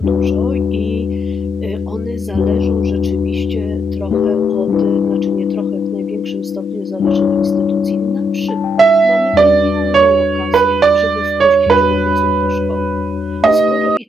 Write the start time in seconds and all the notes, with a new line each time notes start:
0.00 E2 G3 D4
0.06 F#4 B4
2.34 E2 G3 D4
2.38 F#4 B4
4.11 A3 D#4 G4 B4
4.68 G3 D4
4.72 E4 B4
7.00 G3 D4
7.05 E4 C#5
8.49 A5
8.64 G5
8.78 E5
9.33 E2 G3 D4
9.37 F#4 B4 D5
9.94 C#5
10.54 B4
10.82 D5
11.40 C#5
11.66 E2 G3 D4 B4
11.71 F#4 C#5
13.43 A3 D4 G4 B4 D#5
13.51 D#4